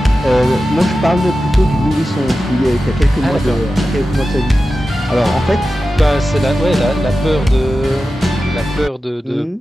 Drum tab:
HH |oooooooo|oooooooo|oooooooo|
SD |--o---o-|--o---o-|--o---o-|
BD |o---o---|o---o---|o---o---|